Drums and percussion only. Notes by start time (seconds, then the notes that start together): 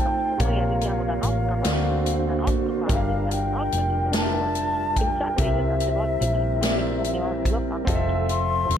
0.40 kick, closed hi-hat
0.81 closed hi-hat
1.23 closed hi-hat
1.64 snare, closed hi-hat
2.06 closed hi-hat
2.47 kick, closed hi-hat
2.89 kick, closed hi-hat
3.31 closed hi-hat
3.72 closed hi-hat
4.13 snare, closed hi-hat
4.55 closed hi-hat
4.96 kick, closed hi-hat
5.38 kick, closed hi-hat
5.80 closed hi-hat
6.22 closed hi-hat
6.63 snare, closed hi-hat
7.04 closed hi-hat
7.45 kick, closed hi-hat
7.87 kick, closed hi-hat
8.29 closed hi-hat
8.70 closed hi-hat